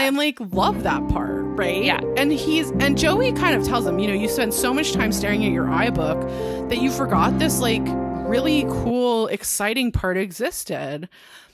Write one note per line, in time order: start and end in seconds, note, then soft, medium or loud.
0.52 2.70 C2 soft
0.52 4.90 C3 soft
0.91 1.50 D4 soft
1.28 1.87 G4 soft
1.66 2.24 D5 soft
2.02 2.61 A#4 soft
2.38 2.97 G4 soft
2.74 4.89 C2 soft
3.11 3.70 D4 soft
3.49 4.07 G4 soft
3.85 4.43 D5 soft
4.22 4.80 A#4 soft
4.58 4.94 G4 soft
4.94 7.09 C2 soft
4.94 8.91 C3 soft
5.31 5.89 C4 soft
5.67 6.25 F4 soft
6.03 6.61 C5 soft
6.39 6.98 A4 soft
6.76 7.35 F4 soft
7.13 8.91 C2 soft
7.49 8.09 C4 soft
7.87 8.47 F4 soft
8.25 8.85 C5 soft
8.61 8.91 A4 soft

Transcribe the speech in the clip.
I, like, love that part, right? Yeah. And he's, and Joey kind of tells him, you know, you spend so much time staring at your iBook that you forgot this, like, really cool, exciting part existed.